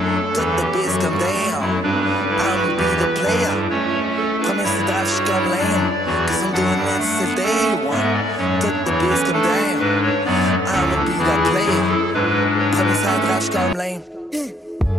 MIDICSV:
0, 0, Header, 1, 2, 480
1, 0, Start_track
1, 0, Key_signature, 2, "major"
1, 0, Tempo, 960000
1, 1377, Tempo, 938967
1, 1858, Time_signature, 4, 2, 24, 8
1, 6987, End_track
2, 0, Start_track
2, 0, Title_t, "Pipe organ"
2, 0, Program_c, 0, 19
2, 0, Note_on_c, 0, 42, 66
2, 0, Note_on_c, 0, 54, 60
2, 0, Note_on_c, 0, 62, 71
2, 0, Note_on_c, 0, 69, 61
2, 92, Note_off_c, 0, 54, 0
2, 94, Note_off_c, 0, 42, 0
2, 95, Note_off_c, 0, 62, 0
2, 176, Note_off_c, 0, 69, 0
2, 185, Note_on_c, 0, 40, 55
2, 185, Note_on_c, 0, 52, 64
2, 186, Note_on_c, 0, 69, 78
2, 287, Note_off_c, 0, 69, 0
2, 306, Note_on_c, 0, 67, 72
2, 333, Note_off_c, 0, 40, 0
2, 333, Note_off_c, 0, 52, 0
2, 406, Note_off_c, 0, 67, 0
2, 428, Note_on_c, 0, 42, 59
2, 428, Note_on_c, 0, 54, 62
2, 429, Note_on_c, 0, 66, 67
2, 528, Note_off_c, 0, 42, 0
2, 528, Note_off_c, 0, 54, 0
2, 550, Note_on_c, 0, 55, 61
2, 551, Note_on_c, 0, 43, 55
2, 649, Note_off_c, 0, 55, 0
2, 650, Note_off_c, 0, 43, 0
2, 675, Note_on_c, 0, 57, 59
2, 735, Note_off_c, 0, 66, 0
2, 772, Note_off_c, 0, 57, 0
2, 800, Note_on_c, 0, 42, 61
2, 800, Note_on_c, 0, 54, 63
2, 802, Note_on_c, 0, 64, 78
2, 895, Note_off_c, 0, 42, 0
2, 895, Note_off_c, 0, 54, 0
2, 896, Note_off_c, 0, 64, 0
2, 916, Note_on_c, 0, 55, 64
2, 916, Note_on_c, 0, 62, 72
2, 917, Note_on_c, 0, 71, 62
2, 918, Note_on_c, 0, 43, 63
2, 1059, Note_off_c, 0, 62, 0
2, 1153, Note_on_c, 0, 64, 70
2, 1250, Note_off_c, 0, 64, 0
2, 1274, Note_on_c, 0, 66, 74
2, 1319, Note_off_c, 0, 55, 0
2, 1320, Note_off_c, 0, 43, 0
2, 1369, Note_off_c, 0, 66, 0
2, 1383, Note_on_c, 0, 40, 72
2, 1385, Note_on_c, 0, 52, 63
2, 1386, Note_on_c, 0, 67, 79
2, 1531, Note_off_c, 0, 40, 0
2, 1532, Note_off_c, 0, 52, 0
2, 1533, Note_off_c, 0, 67, 0
2, 1627, Note_on_c, 0, 54, 54
2, 1628, Note_on_c, 0, 42, 57
2, 1630, Note_on_c, 0, 62, 67
2, 1726, Note_off_c, 0, 54, 0
2, 1727, Note_off_c, 0, 42, 0
2, 1732, Note_off_c, 0, 71, 0
2, 1746, Note_on_c, 0, 55, 65
2, 1748, Note_on_c, 0, 43, 65
2, 1775, Note_off_c, 0, 62, 0
2, 1845, Note_off_c, 0, 55, 0
2, 1846, Note_off_c, 0, 43, 0
2, 1862, Note_on_c, 0, 73, 67
2, 1863, Note_on_c, 0, 57, 67
2, 1867, Note_on_c, 0, 61, 78
2, 2009, Note_off_c, 0, 73, 0
2, 2100, Note_on_c, 0, 69, 58
2, 2172, Note_off_c, 0, 61, 0
2, 2202, Note_off_c, 0, 69, 0
2, 2219, Note_on_c, 0, 62, 72
2, 2222, Note_on_c, 0, 71, 61
2, 2273, Note_off_c, 0, 57, 0
2, 2322, Note_off_c, 0, 62, 0
2, 2323, Note_off_c, 0, 71, 0
2, 2341, Note_on_c, 0, 43, 67
2, 2341, Note_on_c, 0, 73, 64
2, 2343, Note_on_c, 0, 55, 73
2, 2343, Note_on_c, 0, 64, 77
2, 2491, Note_off_c, 0, 64, 0
2, 2584, Note_on_c, 0, 66, 72
2, 2686, Note_off_c, 0, 66, 0
2, 2707, Note_on_c, 0, 64, 86
2, 2756, Note_off_c, 0, 43, 0
2, 2756, Note_off_c, 0, 73, 0
2, 2757, Note_off_c, 0, 55, 0
2, 2808, Note_off_c, 0, 64, 0
2, 2825, Note_on_c, 0, 62, 80
2, 2826, Note_on_c, 0, 54, 71
2, 2827, Note_on_c, 0, 42, 69
2, 2828, Note_on_c, 0, 74, 65
2, 2974, Note_off_c, 0, 54, 0
2, 2974, Note_off_c, 0, 62, 0
2, 2975, Note_off_c, 0, 42, 0
2, 3068, Note_on_c, 0, 40, 67
2, 3068, Note_on_c, 0, 52, 66
2, 3068, Note_on_c, 0, 66, 78
2, 3170, Note_off_c, 0, 66, 0
2, 3184, Note_on_c, 0, 64, 82
2, 3215, Note_off_c, 0, 40, 0
2, 3216, Note_off_c, 0, 52, 0
2, 3240, Note_off_c, 0, 74, 0
2, 3287, Note_off_c, 0, 64, 0
2, 3307, Note_on_c, 0, 42, 72
2, 3307, Note_on_c, 0, 78, 68
2, 3308, Note_on_c, 0, 54, 76
2, 3309, Note_on_c, 0, 62, 86
2, 3409, Note_off_c, 0, 42, 0
2, 3409, Note_off_c, 0, 54, 0
2, 3432, Note_on_c, 0, 43, 68
2, 3432, Note_on_c, 0, 55, 69
2, 3531, Note_off_c, 0, 43, 0
2, 3531, Note_off_c, 0, 55, 0
2, 3538, Note_on_c, 0, 57, 65
2, 3643, Note_off_c, 0, 57, 0
2, 3659, Note_on_c, 0, 59, 76
2, 3717, Note_off_c, 0, 78, 0
2, 3718, Note_off_c, 0, 62, 0
2, 3763, Note_off_c, 0, 59, 0
2, 3770, Note_on_c, 0, 57, 75
2, 3770, Note_on_c, 0, 69, 88
2, 3774, Note_on_c, 0, 61, 79
2, 3921, Note_off_c, 0, 57, 0
2, 3922, Note_off_c, 0, 69, 0
2, 3924, Note_off_c, 0, 61, 0
2, 4011, Note_on_c, 0, 44, 72
2, 4013, Note_on_c, 0, 56, 76
2, 4013, Note_on_c, 0, 59, 73
2, 4015, Note_on_c, 0, 76, 83
2, 4120, Note_off_c, 0, 76, 0
2, 4133, Note_on_c, 0, 74, 86
2, 4162, Note_off_c, 0, 44, 0
2, 4163, Note_off_c, 0, 56, 0
2, 4163, Note_off_c, 0, 59, 0
2, 4238, Note_off_c, 0, 74, 0
2, 4253, Note_on_c, 0, 73, 85
2, 4254, Note_on_c, 0, 54, 75
2, 4255, Note_on_c, 0, 61, 72
2, 4256, Note_on_c, 0, 42, 71
2, 4360, Note_off_c, 0, 61, 0
2, 4370, Note_on_c, 0, 62, 64
2, 4405, Note_off_c, 0, 54, 0
2, 4406, Note_off_c, 0, 42, 0
2, 4478, Note_off_c, 0, 62, 0
2, 4494, Note_on_c, 0, 64, 70
2, 4495, Note_on_c, 0, 40, 76
2, 4497, Note_on_c, 0, 52, 73
2, 4566, Note_off_c, 0, 73, 0
2, 4601, Note_off_c, 0, 64, 0
2, 4621, Note_on_c, 0, 71, 90
2, 4622, Note_on_c, 0, 61, 75
2, 4646, Note_off_c, 0, 40, 0
2, 4647, Note_off_c, 0, 52, 0
2, 4724, Note_off_c, 0, 71, 0
2, 4725, Note_off_c, 0, 61, 0
2, 4740, Note_on_c, 0, 62, 69
2, 4741, Note_on_c, 0, 57, 71
2, 4741, Note_on_c, 0, 69, 86
2, 4890, Note_off_c, 0, 57, 0
2, 4890, Note_off_c, 0, 69, 0
2, 4977, Note_on_c, 0, 71, 83
2, 4980, Note_on_c, 0, 44, 80
2, 4980, Note_on_c, 0, 56, 70
2, 5082, Note_off_c, 0, 71, 0
2, 5097, Note_on_c, 0, 73, 83
2, 5128, Note_off_c, 0, 44, 0
2, 5128, Note_off_c, 0, 56, 0
2, 5152, Note_off_c, 0, 62, 0
2, 5201, Note_off_c, 0, 73, 0
2, 5212, Note_on_c, 0, 59, 78
2, 5212, Note_on_c, 0, 74, 103
2, 5214, Note_on_c, 0, 42, 83
2, 5216, Note_on_c, 0, 54, 85
2, 5362, Note_off_c, 0, 59, 0
2, 5362, Note_off_c, 0, 74, 0
2, 5364, Note_off_c, 0, 42, 0
2, 5365, Note_off_c, 0, 54, 0
2, 5451, Note_on_c, 0, 38, 67
2, 5452, Note_on_c, 0, 61, 61
2, 5453, Note_on_c, 0, 50, 64
2, 5454, Note_on_c, 0, 69, 76
2, 5557, Note_off_c, 0, 61, 0
2, 5575, Note_on_c, 0, 62, 72
2, 5602, Note_off_c, 0, 38, 0
2, 5603, Note_off_c, 0, 50, 0
2, 5603, Note_off_c, 0, 69, 0
2, 5680, Note_off_c, 0, 62, 0
2, 5689, Note_on_c, 0, 40, 79
2, 5690, Note_on_c, 0, 52, 79
2, 5690, Note_on_c, 0, 68, 89
2, 5691, Note_on_c, 0, 64, 77
2, 5841, Note_off_c, 0, 40, 0
2, 5842, Note_off_c, 0, 52, 0
2, 5927, Note_on_c, 0, 54, 67
2, 5929, Note_on_c, 0, 42, 80
2, 6003, Note_off_c, 0, 68, 0
2, 6048, Note_on_c, 0, 69, 79
2, 6079, Note_off_c, 0, 54, 0
2, 6081, Note_off_c, 0, 42, 0
2, 6107, Note_off_c, 0, 64, 0
2, 6155, Note_off_c, 0, 69, 0
2, 6175, Note_on_c, 0, 62, 70
2, 6177, Note_on_c, 0, 71, 84
2, 6178, Note_on_c, 0, 44, 75
2, 6178, Note_on_c, 0, 56, 79
2, 6325, Note_off_c, 0, 71, 0
2, 6409, Note_on_c, 0, 73, 74
2, 6515, Note_off_c, 0, 73, 0
2, 6533, Note_on_c, 0, 71, 91
2, 6588, Note_off_c, 0, 62, 0
2, 6589, Note_off_c, 0, 44, 0
2, 6589, Note_off_c, 0, 56, 0
2, 6638, Note_off_c, 0, 71, 0
2, 6647, Note_on_c, 0, 69, 79
2, 6648, Note_on_c, 0, 57, 75
2, 6650, Note_on_c, 0, 61, 68
2, 6800, Note_off_c, 0, 57, 0
2, 6800, Note_off_c, 0, 69, 0
2, 6802, Note_off_c, 0, 61, 0
2, 6890, Note_on_c, 0, 54, 65
2, 6891, Note_on_c, 0, 42, 67
2, 6892, Note_on_c, 0, 59, 63
2, 6892, Note_on_c, 0, 73, 79
2, 6987, Note_off_c, 0, 42, 0
2, 6987, Note_off_c, 0, 54, 0
2, 6987, Note_off_c, 0, 59, 0
2, 6987, Note_off_c, 0, 73, 0
2, 6987, End_track
0, 0, End_of_file